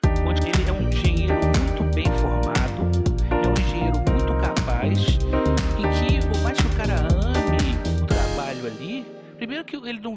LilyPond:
<<
  \new Staff \with { instrumentName = "Grand piano" } { \time 4/4 \key ees \major \tempo 4 = 119 <d' ees' g'>4. r4 <d' ees' g'>4 r8 | <d' f' bes'>4. r4 <d' f' bes'>4 f''8 | <c' ees' bes'>4. r4 <c' ees' bes'>4 <d' ees' g'>8~ | <d' ees' g'>4 r4. <d' ees' g'>4 r8 |
<ees' f' aes'>8 r2. r8 | }
  \new Staff \with { instrumentName = "Ambient pad" } { \time 4/4 \key ees \major <ees bes g' d''>1 | <d f bes f'>1 | <c' ees' g'>2.~ <c' ees' g'>8 <ees bes g' d''>8~ | <ees bes g' d''>1 |
r1 | }
  \new Staff \with { instrumentName = "FM bass" } { \clef bass \time 4/4 \key ees \major ees,4 d,8 bes,,8 ees,8. ees,8. ees,8 | bes,,4 g,,8 f,8 bes,,8. bes,,8. bes,,8 | c,4 bes,,8 g,8 c,8. d,8. ees,8 | ees,4 d,8 bes,,8 ees,8. ees,8. e,8 |
f,,8 r2. r8 | }
  \new DrumStaff \with { instrumentName = "Drums" } \drummode { \time 4/4 <hh bd>16 hh8 hh16 <hc hh bd sn>16 hh8 hh16 <hh bd>16 hh8 hh16 <hc hh bd sn>16 hh8 hh16 | <hh bd>16 hh8 hh16 <hc hh bd sn>16 hh8 hh16 <hh bd>16 hh8 hh16 <hc hh bd sn>16 hh8 hh16 | <hh bd>16 hh8 hh16 <hc hh bd sn>16 hh8 hh16 <hh bd>16 hh8 hh16 <hc hh bd sn>16 hh8 hh16 | <hh bd>16 hh16 hho16 hh16 <hc hh bd sn>16 hh16 hho16 hh16 <hh bd>16 hh16 hho16 hh16 <hc hh bd sn>16 hh16 hho16 hh16 |
<cymc bd>4 r4 r4 r4 | }
>>